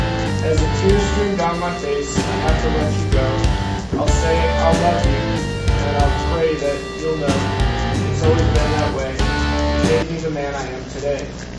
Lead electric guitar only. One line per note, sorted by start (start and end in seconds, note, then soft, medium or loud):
0.00 0.27 C5 medium
0.28 0.59 A#4 medium
0.60 0.92 A4 medium
0.92 3.10 G4 medium
4.08 4.41 A4 medium
4.40 4.70 D5 medium
4.71 5.03 D5 medium
5.03 5.37 C5 medium
5.36 6.00 A#4 medium
6.01 8.20 G4 medium
9.20 9.53 A4 medium
9.53 9.83 D5 medium
9.84 10.03 D5 medium